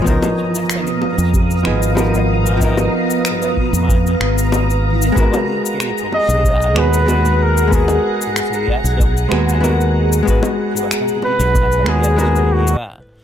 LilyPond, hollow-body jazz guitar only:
\new Staff \with { instrumentName = "Hollow-body jazz guitar" } { \time 4/4 \key gis \dorian \tempo 4 = 94 <eis b dis' ais'>2~ <eis b dis' ais'>8 <eis b dis' gis'>8 <eis b dis' ais'>4 | <eis b dis' ais'>2~ <eis b dis' ais'>8 r4. | <gis b fis' ais'>2~ <gis b fis' ais'>8 <gis b fis' gis'>8 <gis b fis' b'>4 | <gis b fis' ais'>2~ <gis b fis' ais'>8 <gis b fis' gis'>8 <gis b fis' ais'>4 |
<gis b fis' b'>2~ <gis b fis' b'>8 <gis b fis' gis'>8 <gis b fis' ais'>4 | }